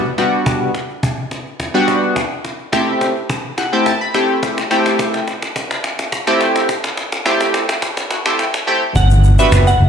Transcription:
0.05 cajon slap
0.18 synth keys G3 B3 D4 F#4, cajon slap
0.33 cajon slap
0.46 cajon bass, cajon slap
0.61 cajon slap
0.75 cajon slap
0.90 cajon slap
1.03 cajon bass, cajon slap
1.18 cajon slap
1.31 cajon slap
1.46 cajon slap
1.60 cajon bass, cajon slap
1.74 synth keys G3 B3 D4 F#4, cajon slap
1.88 cajon slap
2.03 cajon slap
2.16 cajon bass, cajon slap
2.31 cajon slap
2.45 cajon slap
2.59 cajon slap
2.72 synth keys A3 C4 E4 G4, cajon bass, cajon slap
2.88 cajon slap
3.01 cajon slap
3.16 cajon slap
3.30 cajon bass, cajon slap
3.45 cajon slap
3.57 synth keys E4 G4 F#5, cajon slap
3.72 synth keys A3 C4 E4 G4 G5, cajon slap
3.86 synth keys A5, cajon bass, cajon slap
4.01 synth keys B5, cajon slap
4.14 synth keys A3 C4 E4 G4, cajon slap
4.29 cajon slap
4.43 cajon bass, cajon slap
4.58 cajon slap
4.71 synth keys A3 C4 E4 G4, cajon slap
4.86 cajon slap
4.99 cajon bass, cajon slap
5.14 cajon slap
5.28 cajon slap
5.42 cajon slap
5.56 cajon bass, cajon slap
5.71 cajon slap
5.84 cajon slap
5.99 cajon slap
6.12 cajon bass, cajon slap
6.27 synth keys A3 C4 E4 G4, cajon slap
6.41 cajon slap
6.56 cajon slap
6.69 cajon bass, cajon slap
6.84 cajon slap
6.97 cajon slap
7.12 cajon slap
7.25 synth keys A3 C4 E4 G4, cajon bass, cajon slap
7.41 cajon slap
7.54 cajon slap
7.69 cajon slap
7.82 cajon bass, cajon slap
7.97 cajon slap
8.10 synth keys E4 F#4, cajon slap
8.25 synth keys A3 C4 E4 G4, cajon slap
8.39 cajon slap
8.54 cajon slap
8.67 synth keys A3 C4 E4 G4
8.82 cajon slap
8.95 fingered electric bass G1, synth pluck F#5, cajon bass, impact, shaker
9.10 cajon slap, shaker
9.24 cajon slap, shaker
9.39 synth keys B3 D4 F#4 G4 B4, synth pluck E5, cajon slap, shaker
9.52 fingered electric bass F#1, cajon bass, cajon slap, shaker
9.67 synth pluck F#5, cajon slap, shaker
9.80 fingered electric bass F#1, cajon slap

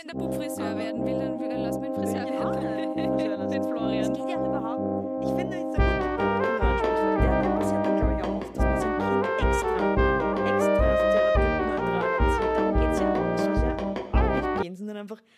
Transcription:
0.13 tuba C2, trombone C4, euphonium D#4
0.56 tuba G2, trombone C4, euphonium D#4
0.97 tuba C2, trombone C4, euphonium D#4
1.37 trombone C4, euphonium D#4
1.54 tuba C2
1.79 trombone C4, euphonium D#4
1.96 tuba G2
2.20 trombone C4, euphonium D#4
2.39 tuba C2
2.60 trombone C4, euphonium D#4
2.95 tuba C2, trombone C4, euphonium D#4
3.37 tuba G2, trombone C4, euphonium D#4
3.79 tuba C2, trombone C4, euphonium D#4
4.17 trombone C4, euphonium D#4
4.36 tuba C2
4.60 trombone C4, euphonium D#4
4.77 tuba G2
5.02 trombone C4, euphonium D#4
5.20 tuba C2
5.40 trombone C4, euphonium D#4
5.77 tuba C2, flugelhorn D#4, trumpet G4, davul low
5.90 davul high
6.00 flugelhorn D4, trumpet F#4, davul high
6.18 tuba G2, flugelhorn G4, trumpet A#4, davul high
6.40 flugelhorn A4, trumpet C5, davul high
6.59 tuba C2, flugelhorn G4, trumpet A#4, davul low
6.80 flugelhorn D#4, trumpet A4, davul high
6.93 davul high
7.01 trombone G3, euphonium D#4
7.16 tuba C2, flugelhorn D#4, trumpet G4, davul low
7.26 flugelhorn D#4, trumpet F#4 G4
7.31 davul high
7.41 trombone G3, flugelhorn D4, euphonium D#4, trumpet F#4, davul high
7.54 flugelhorn D#4 F#4, trumpet A4
7.58 tuba G2, trumpet G4, davul high
7.84 trombone G3, euphonium D#4, davul high
8.00 tuba C2, davul low
8.23 trombone G3, euphonium D#4, davul high
8.32 davul high
8.41 davul high
8.55 tuba C2, flugelhorn D#4, trumpet G4, davul low
8.71 davul high
8.80 flugelhorn D4, trumpet F#4, davul high
8.98 tuba G2, flugelhorn G4, trumpet A#4, davul high
9.22 flugelhorn A4, trumpet C5, davul high
9.39 tuba C2, flugelhorn G4, trumpet A#4, davul low
9.62 flugelhorn F#4, trumpet A4, davul high
9.71 davul high
9.78 trombone G3, euphonium D#4, flugelhorn G4, trumpet A#4, davul high
9.95 tuba C2, flugelhorn G4, trumpet C5, davul low
10.09 davul high
10.19 trombone G3, euphonium D#4, flugelhorn G4, trumpet A#4, davul high
10.29 davul high
10.33 flugelhorn A#4, trumpet C5 D5, davul high
10.38 tuba G2, flugelhorn G4
10.60 trombone G3, euphonium D#4, flugelhorn A#4, trumpet D5
10.79 tuba C2, flugelhorn C5, trumpet D#5, davul low
11.00 trombone G3, euphonium D#4, davul high
11.17 davul high
11.28 davul high
11.35 tuba D#2, flugelhorn D#4, trumpet G4, davul low
11.49 davul high
11.58 flugelhorn D4, trumpet F#4
11.77 tuba A#1, flugelhorn G4, trumpet A#4, davul high
12.00 flugelhorn A4, trumpet C5, davul high
12.18 tuba D#2, flugelhorn G4, trumpet A#4, davul low
12.38 flugelhorn D#4, trumpet A4, davul high
12.50 davul high
12.57 trombone G3, euphonium D#4, davul high
12.73 tuba D#2, flugelhorn D#4, trumpet G4, davul low
12.86 davul high
12.96 trombone G3, flugelhorn D4, euphonium D#4, trumpet F#4, davul high
13.15 tuba A#1, flugelhorn D#4, trumpet G4, davul high
13.38 trombone G3, euphonium D#4, davul high
13.57 tuba D#2, davul low
13.78 trombone G3, euphonium D#4, davul high
13.88 davul high
13.96 davul high
14.14 tuba C2, flugelhorn D#4, trumpet G4, davul low
14.20 flugelhorn F#4, trumpet A4
14.26 flugelhorn D#4, trumpet G4, davul high
14.37 flugelhorn D4, davul high
14.42 trumpet F#4
14.55 tuba G2, flugelhorn G4, trumpet A#4, davul high

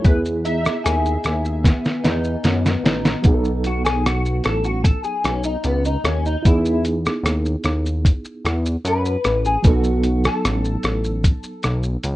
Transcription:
Already playing: clean electric guitar A3 D#4
0.02 analog synth bass E2, reed electric piano B3 E4, synth keys B4, kick, closed hi-hat, shaker
0.07 reed electric piano G#4
0.25 shaker
0.45 clean electric guitar D#4, synth keys E5, closed hi-hat, shaker
0.65 cross-stick, shaker
0.84 analog synth bass D#2, clean electric guitar G#4, cross-stick, closed hi-hat, shaker
1.06 shaker
1.24 analog synth bass D#2, cross-stick, closed hi-hat, shaker
1.45 shaker
1.64 clean electric guitar B3, kick, snare, closed hi-hat, shaker
1.85 snare, shaker
2.04 analog synth bass E2, clean electric guitar D#4, snare, closed hi-hat, shaker
2.24 shaker
2.44 analog synth bass F#2, clean electric guitar B3, snare, closed hi-hat, shaker
2.66 snare, shaker
2.83 analog synth bass A1, clean electric guitar D#4, snare, closed hi-hat, shaker
3.05 snare, shaker
3.22 analog synth bass B1, reed electric piano F#3 B3 D#4, kick, closed hi-hat, shaker
3.27 reed electric piano G#4
3.34 reed electric piano A4
3.45 shaker
3.64 clean electric guitar F#4, closed hi-hat, shaker
3.85 clean electric guitar G#4, cross-stick, shaker
4.06 clean electric guitar F#4, cross-stick, closed hi-hat, shaker
4.25 shaker
4.44 analog synth bass A1, clean electric guitar A4, cross-stick, closed hi-hat, shaker
4.64 clean electric guitar F#4, shaker
4.84 clean electric guitar A4, kick, closed hi-hat, shaker
5.04 clean electric guitar G#4, shaker
5.24 analog synth bass B1, clean electric guitar C#4, cross-stick, closed hi-hat, shaker
5.43 clean electric guitar D#4, shaker
5.64 analog synth bass C#2, clean electric guitar B3, closed hi-hat, shaker
5.85 clean electric guitar D#4, shaker
6.04 analog synth bass D#2, clean electric guitar C#4, cross-stick, closed hi-hat, shaker
6.26 clean electric guitar D#4, shaker
6.43 analog synth bass E2, reed electric piano B3 D#4 E4, clean electric guitar E4, kick, closed hi-hat, shaker
6.48 reed electric piano G#4
6.65 shaker
6.85 closed hi-hat, shaker
7.06 cross-stick, shaker
7.24 analog synth bass D#2, cross-stick, closed hi-hat, shaker
7.45 shaker
7.64 analog synth bass D#2, cross-stick, closed hi-hat, shaker
7.86 shaker
8.05 kick, closed hi-hat, shaker
8.25 shaker
8.45 analog synth bass E2, cross-stick, closed hi-hat, shaker
8.66 shaker
8.85 analog synth bass F#2, clean electric guitar B4, closed hi-hat, shaker
9.05 shaker
9.24 analog synth bass A1, cross-stick, closed hi-hat, shaker
9.45 clean electric guitar G#4, shaker
9.62 analog synth bass B1, reed electric piano F#3 B3, clean electric guitar F#4, kick, closed hi-hat, shaker
9.66 reed electric piano D#4 A4
9.84 shaker
10.03 closed hi-hat, shaker
10.24 clean electric guitar A4, cross-stick, shaker
10.45 analog synth bass A1, cross-stick, closed hi-hat, shaker
10.65 shaker
10.83 analog synth bass A1, cross-stick, closed hi-hat, shaker
11.04 shaker
11.24 kick, closed hi-hat, shaker
11.43 shaker
11.63 analog synth bass B1, cross-stick, closed hi-hat, shaker
11.83 shaker
12.03 analog synth bass C#2, closed hi-hat, shaker

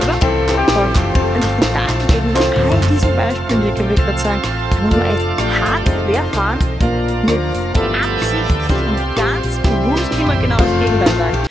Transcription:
Already playing: tonewheel organ F3 A3 C4 A4, saxophone section A3 C4 F4
0.02 fingered electric bass A#1, clap, ride bell
0.11 snare
0.21 fingered electric bass C2, upright piano C3 C4 E4 G4 C5, tonewheel organ E3 G3 C4 G4, saxophone section C4 E4 A4, kick, ride bell
0.48 upright piano C4 E4 G4 B4, snare, clap, ride bell
0.55 saxophone section C4 E4 G4, upright piano C5
0.68 fingered electric bass A#1, snare, ride bell
0.95 fingered electric bass F#1, saxophone section A3 C4 F4, kick, clap, ride bell
1.14 fingered electric bass F1, tonewheel organ F3 A3 C4 A4, upright piano C4 F4 G4 C5, kick, ride bell
1.21 upright piano A4
1.42 fingered electric bass G1, clap, ride bell
1.61 fingered electric bass A1, snare, ride bell
1.88 fingered electric bass A#1, clap, ride bell
1.99 snare
2.09 fingered electric bass C2, kick, snare
2.34 upright piano C4 F4 A4 C5, clap
2.40 snare
2.56 fingered electric bass D2, mid tom
2.72 floor tom
2.83 fingered electric bass F#1, clap
3.01 fingered electric bass F1, tonewheel organ F3 A3 C4 F4, upright piano C4 F4 A4 C5, string section F4 A4 C5 F5, kick, closed hi-hat
3.30 closed hi-hat
3.49 fingered electric bass A1, upright piano C4 F4 A4 C5, cross-stick, closed hi-hat
3.77 fingered electric bass A#1, tonewheel organ G4, closed hi-hat
3.97 fingered electric bass C2, tonewheel organ F3 A3 C4 F4 A4, kick, closed hi-hat
4.24 closed hi-hat
4.44 fingered electric bass A1, tonewheel organ C4 F4 A4, cross-stick, closed hi-hat
4.72 fingered electric bass F#1, kick, closed hi-hat
4.90 fingered electric bass F1, tonewheel organ F3 A3 D4 F4 A4, upright piano A3 D4 F4 A4, string section D5, kick, closed hi-hat
5.20 closed hi-hat
5.38 fingered electric bass A1, upright piano A3 D4 F4 A4, tonewheel organ D4 G4, cross-stick, closed hi-hat
5.66 fingered electric bass G1, closed hi-hat
5.76 cross-stick
5.84 fingered electric bass F1, tonewheel organ G3 A3 C4 D#4 F4, upright piano C4 D#4 F4 G#4, string section A4 C5 D#5, kick, closed hi-hat
5.92 upright piano A4
6.14 closed hi-hat
6.33 fingered electric bass C2, cross-stick, closed hi-hat
6.61 fingered electric bass B1, kick, closed hi-hat
6.81 fingered electric bass A#1, upright piano A#2 A#3 D4 F4 A#4, tonewheel organ F3 A#3 D4 F4, string section A#4 D5 A#5, kick, closed hi-hat
7.08 closed hi-hat
7.27 fingered electric bass D2, upright piano A#3 D4 F4 C5, cross-stick, closed hi-hat
7.54 fingered electric bass F1, closed hi-hat
7.74 fingered electric bass G1, upright piano G2 B3 E4 F4 A4, tonewheel organ F3 A3 B3 D4 G4 A4 E5, string section B4 E5 A5, kick, closed hi-hat
8.03 cross-stick, closed hi-hat
8.21 fingered electric bass A1, cross-stick, closed hi-hat
8.50 fingered electric bass D2, kick, closed hi-hat
8.69 fingered electric bass C2, upright piano C3 G3 C4 F4 G4, tonewheel organ G3 C4 F4 A4, string section C5 F5 G5 C6, kick, closed hi-hat
8.91 tonewheel organ A4
8.97 tonewheel organ C4 G4, closed hi-hat
9.16 fingered electric bass A1, upright piano G3 C4 F4 G4, cross-stick, closed hi-hat
9.43 fingered electric bass A#1, closed hi-hat
9.63 fingered electric bass C2, upright piano C3 G3 C4 E4 G4, tonewheel organ G3 C4 E4 G4, string section E5, kick, snare
9.96 snare
10.02 tonewheel organ A4
10.11 fingered electric bass A#1, tonewheel organ C4 E4 G4, snare
10.27 floor tom
10.39 fingered electric bass A1
10.57 fingered electric bass F1, tonewheel organ A3 C4 F4, upright piano A3 C4 F4 G#4 C5, saxophone section A3 C4 F4, kick, crash
10.65 upright piano A4
10.86 fingered electric bass G1, ride bell
11.06 fingered electric bass A1, snare, ride bell
11.32 fingered electric bass A#1, saxophone section G4, ride bell
11.43 snare

